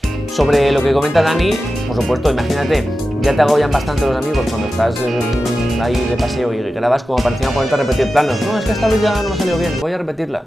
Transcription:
<<
  \new Staff \with { instrumentName = "Lead electric guitar" } { \time 4/4 \key aes \major \tempo 4 = 122 r1 | r1 | r1 | r2. d''8 b'8 |
ees''8. des''8. c''8 bes'8 c''16 aes'16 c''8 c''16 bes'16 | }
  \new Staff \with { instrumentName = "Horn section" } { \time 4/4 \key aes \major r8 <c' ees' aes'>16 <ees' g' bes'>16 r16 <c' ees' aes'>16 <c' ees' g'>16 r16 <c' ees' aes'>16 r16 <c' aes' c''>8 <c' ees' g'>8 r8 | r1 | r8 <des' f' aes'>16 <des' f' bes'>16 r16 <des' f' bes'>16 <des' f' aes'>16 r16 <f' aes' c''>16 r16 <des' f' bes'>8 <des' f' aes'>8 r8 | r1 |
r8. <c' ees' aes'>16 <c' aes' c''>16 r16 <ees' g' bes'>8 <c' ees' aes'>8 r4. | }
  \new Staff \with { instrumentName = "Tine electric piano" } { \time 4/4 \key aes \major <bes ees' g' aes' c''>8. <bes ees' g' aes' c''>4. r16 <bes ees' g' aes' c''>4~ <bes ees' g' aes' c''>16 r16 | <bes ees' f' ges' des''>8. <bes ees' f' ges' des''>8. r16 <bes ees' f' ges' des''>16 <a ees' ges' aes' ces'' c''>4.~ <a ees' ges' aes' ces'' c''>16 r16 | <bes ees' f' aes' des''>8. <bes ees' f' aes' des''>4. r16 <bes ees' f' aes' des''>4~ <bes ees' f' aes' des''>16 r16 | <c' f' aes' d''>8 <c' f' aes' d''>8 r4. <ees'' g''>8 <f'' g''>8 r8 |
<aes c' ees' g' bes'>8. <c aes ees' g' bes'>8. <aes c' ees' g' bes'>4~ <aes c' ees' g' bes'>16 r16 <aes c' ees' g' bes'>16 <aes c' ees' g' bes'>8. | }
  \new Staff \with { instrumentName = "Clean electric guitar" } { \time 4/4 \key aes \major <c' ees' g' c''>16 r8 <c' ees' g' c''>16 r16 <c' ees' g' c''>16 r8. <c' ees' g' c''>16 <c' ees' g' c''>16 r8 <c' ees' g' c''>16 <c' ees' g' c''>16 r16 | <ges des' f' bes'>16 r8 <ges des' f' bes'>16 r16 <ges des' f' bes'>16 r4 <ges c' ees' a'>16 r8. <ges c' ees' a'>16 r16 | <f bes des' aes'>16 r8 <f bes des' aes'>16 r16 <f bes des' aes'>16 r8. <f bes des' aes'>16 <f bes des' aes'>16 r8 <f bes des' aes'>16 <f bes des' aes'>16 r16 | <aes c' f' aes'>8 <aes c' f' aes'>8 r4. <f b ees' g'>8 <f b ees' g'>8 r8 |
<g c' ees' g'>16 r8 <g c' ees' g'>16 <g c' ees' g'>16 r8 <g c' ees' g'>16 r16 <g c' ees' g'>16 r4 <g c' ees' g'>16 r16 | }
  \new Staff \with { instrumentName = "Fretless electric bass" } { \clef bass \time 4/4 \key aes \major aes,,8 r16 aes,,16 c,8 ees,8 r16 aes,16 r16 aes,,16 r16 bes,,16 aes,,16 bes,,16 | ees,8 r16 ees,16 f,8 ges,8 aes,,16 aes,16 r16 a,16 r16 a,,16 ges,,16 aes,,16 | des,8 r16 des,16 ees,8 f,8 r8 bes,8 r16 bes,,16 des,16 ees,16 | d,8 d,8 r4. g,,8 g,,8 r8 |
aes,,8 r16 aes,8 r16 aes,,8 aes,8 r16 des,16 r16 c,16 aes,,16 bes,,16 | }
  \new DrumStaff \with { instrumentName = "Drums" } \drummode { \time 4/4 <hh bd>8 hh16 bd16 <hh sn>8 hh8 hh8 hh16 bd16 <hh sn>16 sn16 hh8 | hh8 <hh bd>16 sn16 <hh sn>8 <hh bd sn>8 hh8 <hh bd>8 <hh sn>8 <hh bd>16 sn16 | <hh bd>8 hh16 <bd sn>16 <hh sn>8 <hh sn>8 hh8 hh16 bd16 <hh sn>16 sn16 hh16 sn16 | <cymc bd sn>8 <bd sn>8 r4 r8 <bd sn>8 <cymc bd sn>4 |
<hh bd>8 hh16 sn16 <hh sn>8 <hh bd>8 <hh bd>8 <hh bd>8 <hh sn>16 sn16 hh16 sn16 | }
>>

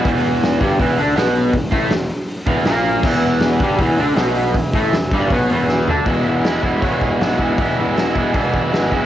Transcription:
<<
  \new Staff \with { instrumentName = "Transistor combo organ" } { \time 4/4 \key e \mixolydian \tempo 4 = 159 r1 | r1 | <gis' b' e''>4 <gis' b' d''>4 <gis' b' e''>4 <gis' b' e''>4 | <gis' b' e''>4 <gis' b' e''>4 <gis' b' cis''>4 <gis' b' e''>4 |
<gis' b' e''>4 <gis' b' e''>4 <gis' b' cis''>4 <gis' b' fis''>4 | <gis' b' d''>4 <gis' b' e''>4 <gis' b' d''>4 <gis' b' e''>4 | }
  \new Staff \with { instrumentName = "Overdriven electric guitar" } { \clef bass \time 4/4 \key e \mixolydian <e, e>4. <g, g>8 <e, e>8 <d d'>8 <b, b>4 | e,8 <a, a>8 e,8 r4 <e, e>8 <ais, ais>4 | <e, e>4. <g, g>8 <e, e>8 <d d'>8 <b, b>4 | e,8 <a, a>8 e,8 <g, g>8 <b, b>8 <e, e>4 <d d'>8 |
<e, b, e gis b e'>8 <e gis b e'>8 <e gis b e'>8 <e gis b e'>8 <e, b, e gis b e'>4 <e gis b e'>8 <e gis b e'>8 | <e, b, e gis b e'>8 <e gis b e'>8 <e gis b e'>8 <e gis b e'>8 <e, b, e gis b e'>4 <e gis b e'>8 <e gis b e'>8 | }
  \new Staff \with { instrumentName = "Picked electric bass" } { \clef bass \time 4/4 \key e \mixolydian e,,4. g,,8 e,,8 d,8 b,,4 | e,,8 a,,8 e,,8 r4 e,,8 ais,,4 | e,,4. g,,8 e,,8 d,8 b,,4 | e,,8 a,,8 e,,8 g,,8 b,,8 e,,4 d,8 |
e,,8 e,,8 e,,4 e,8 e,,8 b,,8 e,,8 | e,,8 e,,8 e,,4 e,,8 e,,8 gis,,8 e,,8 | }
  \new DrumStaff \with { instrumentName = "Drums" } \drummode { \time 4/4 <hho bd>8 hho8 <hho sn>8 <hho bd>8 <hho bd>8 hho8 <hho sn>8 hho8 | <hho bd>8 <hho bd>8 <hho sn>8 hho8 hho8 <hho bd>8 <hho sn>8 hho8 | <cymc bd>8 hho8 <hho sn>8 <hho bd>8 <hho bd>8 hho8 <hho sn>8 hho8 | <hho bd>8 <hho bd>8 <hho sn>8 <hho bd>8 <hho bd>8 hho8 sn8 tomfh8 |
<hho bd>4 <hho sn>8 bd8 <hho bd>8 bd8 <hho sn>16 sn16 bd8 | <hho bd>4 <hho sn>8 bd8 <hho bd>8 bd8 <hho sn>8 bd8 | }
>>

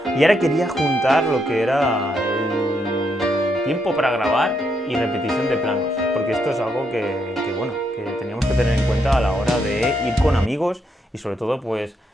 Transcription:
<<
  \new Staff \with { instrumentName = "Grand piano" } { \time 6/8 \key bes \mixolydian \tempo 4. = 57 f''4 g''4. f''8 | c''4. d''4 r8 | ees''4 f''8 ees''4 ees''8 | f''2 r4 |
ees''2 f''4 | }
  \new Staff \with { instrumentName = "Upright piano" } { \time 6/8 \key bes \mixolydian <c' f' aes'>8 <c' f' aes'>8 <c' f' aes'>8 <c' f' aes'>8 <c' f' aes'>8 <c' f' aes'>8 | <d' f' bes'>8 <d' f' bes'>8 <d' f' bes'>8 <d' f' bes'>8 <f' bes'>8 <d' f' bes'>8 | <c' aes' bes'>8 <c' aes' bes'>8 <c' aes' bes'>8 <c' aes' bes'>8 <c' aes' bes'>8 <c' aes' bes'>8 | <d' f' bes'>8 <d' f' bes'>8 <d' f' bes'>8 <d' f' bes'>8 <f' bes'>8 <d' f' bes'>8 |
<c' ees' bes'>8 <c' ees' bes'>8 <c' ees' bes'>8 <c' ees' bes'>8 <ees' bes'>8 <c' ees' bes'>8 | }
  \new Staff \with { instrumentName = "Fingered electric bass" } { \clef bass \time 6/8 \key bes \mixolydian r2. | r2. | r2. | r2. |
c,2~ c,8 f,,8 | }
  \new DrumStaff \with { instrumentName = "Drums" } \drummode { \time 6/8 r4. r4. | r4. r4. | r4. r4. | r4. r4. |
<bd cymr>8 cymr8 <bd cymr>8 <cymr sn>8 cymr8 <bd cymr>8 | }
>>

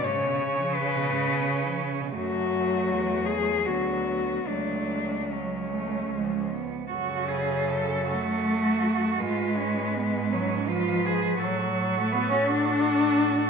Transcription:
<<
  \new Staff \with { instrumentName = "Cello" } { \time 3/4 \key fis \minor \tempo 4 = 81 cis''4 b'4. r8 | fis'4. gis'8 fis'4 | d'4 cis'4. r8 | a'2. |
b'2 b'4 | a'2. | }
  \new Staff \with { instrumentName = "Cello" } { \time 3/4 \key fis \minor cis'2. | a2 b4 | a4 fis8 a8 gis8 b8 | fis'8 gis'8 a'8 fis'4. |
eis'8 cis'8 b8 cis'8 eis'8 gis'8 | fis'2 fis'4 | }
  \new Staff \with { instrumentName = "Cello" } { \clef bass \time 3/4 \key fis \minor gis,16 b,16 cis16 eis16 cis16 b,16 gis,16 b,16 cis16 eis16 cis16 b,16 | fis2 fis4 | fis4 fis4 eis8. r16 | cis4. a4. |
gis4. fis8 eis4 | fis8. a16 b16 cis'16 d'4. | }
  \new Staff \with { instrumentName = "Cello" } { \clef bass \time 3/4 \key fis \minor cis2. | fis,4 e,4 d,4 | cis,2 cis,8 r8 | fis,2. |
gis,2. | a,2. | }
>>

